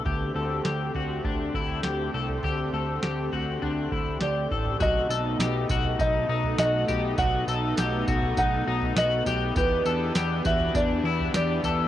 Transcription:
<<
  \new Staff \with { instrumentName = "Felt piano" } { \time 4/4 \key b \phrygian \tempo 4 = 101 r1 | r2. d''4 | dis''2 dis''4 dis''4 | fis''2 fis''4 dis''8. r16 |
b'4. e''8 d''4 d''4 | }
  \new Staff \with { instrumentName = "Clean electric guitar" } { \time 4/4 \key b \phrygian g'8 a'8 g'8 fis'8 d'8 e'8 g'8 a'8 | g'8 a'8 g'8 fis'8 d'8 e'8 g'8 a'8 | fis'8 a'8 g'8 fis'8 dis'8 dis'8 fis'8 g'8 | fis'8 a'8 g'8 fis'8 dis'8 dis'8 fis'8 g'8 |
g'8 a'8 g'8 fis'8 d'8 e'8 g'8 a'8 | }
  \new Staff \with { instrumentName = "Analog synth pad" } { \time 4/4 \key b \phrygian <d a c' g'>1~ | <d a c' g'>1 | <a b dis'>1~ | <a b dis'>1 |
<e d' g'>1 | }
  \new Staff \with { instrumentName = "Analog synth bass" } { \clef bass \time 4/4 \key b \phrygian d,8 d,8 d,8 d,8 d,8 d,8 d,8 c,8 | d,8 d,8 d,8 d,8 d,8 d,8 d,8 a,,8 | b,,8 b,,8 b,,8 b,,8 b,,8 b,,8 b,,8 b,,8 | b,,8 b,,8 b,,8 b,,8 b,,8 b,,8 b,,8 b,,8 |
e,8 e,8 e,8 e,8 e,8 e,8 e,8 e,8 | }
  \new DrumStaff \with { instrumentName = "Drums" } \drummode { \time 4/4 <bd tomfh>4 sn8 tomfh8 <bd tomfh>8 bd16 tomfh16 sn8. tomfh16 | tomfh4 sn8 tomfh8 tomfh8 bd16 tomfh16 sn8 <bd tomfh>16 tomfh16 | <bd tamb tomfh>8 tamb8 <sn tamb>8 <bd tamb tomfh>16 tomfh16 <bd tamb>8. tomfh16 <sn tamb>8 <tamb tomfh>8 | <bd tamb tomfh>8 tamb8 <sn tamb>8 <bd tamb tomfh>16 tomfh16 <bd tamb>8. tomfh16 <sn tamb>8 <tamb tomfh>8 |
<bd tamb tomfh>8 tamb8 <sn tamb>8 <bd tamb tomfh>16 tomfh16 <bd tamb>8. tomfh16 <sn tamb>8 <tamb tomfh>8 | }
>>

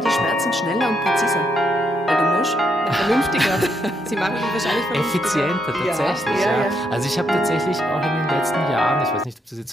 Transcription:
\new Staff \with { instrumentName = "Church bells" } { \time 3/4 \key aes \major \tempo 4 = 59 << { bes''8. aes''16 g''8 f''8 ees''8 f''8 | g''4 aes''16 bes''16 c'''16 des'''16 ees'''16 des'''16 c'''16 bes''16 | aes''4 f''8 ees''16 g''16 f''16 des''16 ees''8 | } \\ { des'4 f'4 <f' bes'>4 | ees4 ees'4 <ees' bes'>4 | aes4 ees'4 <ees' c''>4 | } >> }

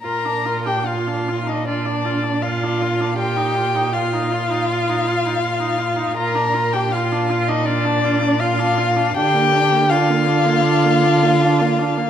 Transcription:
<<
  \new Staff \with { instrumentName = "Violin" } { \time 4/4 \key bes \major \tempo 4 = 80 bes''8. g''16 f''8. ees''16 d''4 f''4 | g''4 f''2. | bes''8. g''16 f''8. ees''16 d''4 f''4 | g''4 f''2. | }
  \new Staff \with { instrumentName = "Violin" } { \time 4/4 \key bes \major bes'8. g'16 f'8. ees'16 d'4 f'4 | g'4 f'2. | bes'8. g'16 f'8. ees'16 d'4 f'4 | g'4 f'2. | }
  \new Staff \with { instrumentName = "Viola" } { \time 4/4 \key bes \major f'16 d'16 f'16 d'16 f'16 d'16 f'16 d'16 f'16 d'16 f'16 d'16 f'16 d'16 f'16 d'16 | f'16 ees'16 f'16 ees'16 f'16 ees'16 f'16 ees'16 f'16 ees'16 f'16 ees'16 f'16 ees'16 f'16 ees'16 | f'16 d'16 f'16 d'16 f'16 d'16 f'16 d'16 f'16 d'16 f'16 d'16 f'16 d'16 f'16 d'16 | d'16 bes16 d'16 bes16 d'16 bes16 d'16 bes16 d'16 bes16 d'16 bes16 d'16 bes16 d'16 bes16 | }
  \new Staff \with { instrumentName = "Cello" } { \clef bass \time 4/4 \key bes \major bes,1~ | bes,1 | bes,1 | d1 | }
>>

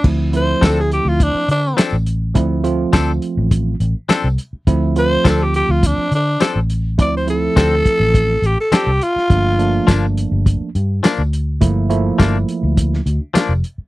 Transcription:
<<
  \new Staff \with { instrumentName = "Tenor saxophone" } { \time 4/4 \key d \minor \tempo 4 = 104 r8 c''8 a'16 gis'16 g'16 f'16 d'8 d'8 r4 | r1 | r8 c''8 a'16 g'16 g'16 f'16 d'8 d'8 r4 | d''16 c''16 a'2 g'16 a'16 g'8 f'8~ |
f'4. r2 r8 | r1 | }
  \new Staff \with { instrumentName = "Clean electric guitar" } { \time 4/4 \key d \minor r4 <f c' d' a'>8 r4. <f c' d' a'>8 r8 | r4 <f c' d' a'>8 r4. <f c' d' a'>8 r8 | r4 <f c' d' a'>8 r4. <f c' d' a'>8 r8 | r4 <f c' d' a'>8 r4. <f c' d' a'>8 r8 |
r4 <f bes d'>8 r4. <f bes d'>8 r8 | r4 <f bes d'>8 r4. <f bes d'>8 r8 | }
  \new Staff \with { instrumentName = "Tine electric piano" } { \time 4/4 \key d \minor <f a c' e'>8 <f a c' e'>2 r4. | <f a c' e'>8 <f a c' f'>2 r4. | <f a c' e'>8 <f a c' f'>2 r4. | <f a c' e'>8 <f a c' e'>2 r4. |
<f a bes d'>8 <f a bes d'>2 r4. | <f a bes e'>8 <f a bes e'>2 r4. | }
  \new Staff \with { instrumentName = "Fingered electric bass" } { \clef bass \time 4/4 \key d \minor d,4 d,8. d,8 r16 d8 r16 a,,8. | d,4 d,8 r16 a,,8. a,,16 r8 c,16 r8 | d,4 d,8. d,8 r16 d8 r16 a,,8. | d,4 d,8 r16 a,,8. a,,16 r8 c,16 r8 |
g,,4 g,,8. g,,8 r16 g,8 r16 d,8. | g,,4 g,,8 r16 d,8. d,16 r8 f,,16 r8 | }
  \new DrumStaff \with { instrumentName = "Drums" } \drummode { \time 4/4 <cymc bd>8 hh8 <hh bd sn tamb>8 hh8 <hh bd>8 hh8 <hh sn tamb>8 hh8 | <hh bd>8 hh8 <hh bd sn tamb>8 hh8 <hh bd>8 hh8 <hh sn tamb>8 hh8 | <hh bd>8 hh8 <hh bd sn tamb>8 hh8 <hh bd>8 hh8 <hh sn tamb>8 hh8 | <hh bd>8 hh8 <hh bd sn tamb>8 <hh bd>8 <hh bd>8 hh8 <hh sn tamb>8 hh16 sn16 |
<hh bd>8 hh8 <hh bd sn tamb>8 hh8 <hh bd>8 hh8 <hh sn tamb>8 hh8 | <hh bd>8 hh8 <hh bd sn tamb>8 hh8 <hh bd>16 sn16 hh8 <hh sn tamb>8 hh8 | }
>>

